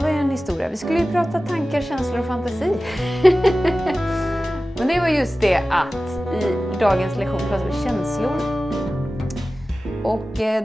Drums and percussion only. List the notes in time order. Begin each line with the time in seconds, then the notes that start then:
0.00 ride
0.50 hi-hat pedal, ride
0.99 ride
1.48 hi-hat pedal, ride
1.81 ride
1.98 ride
2.47 hi-hat pedal, ride
2.81 ride
2.97 ride
3.46 hi-hat pedal, ride
3.79 ride
3.94 ride
4.44 hi-hat pedal, ride
4.77 ride
5.42 hi-hat pedal, ride
5.92 ride
6.41 hi-hat pedal, ride
6.74 ride
6.90 ride
7.39 hi-hat pedal, ride
7.72 snare
7.89 ride
8.38 snare, hi-hat pedal
8.71 snare
8.87 mid tom
9.20 floor tom
9.36 snare, hi-hat pedal
9.69 kick, crash
10.35 hi-hat pedal, ride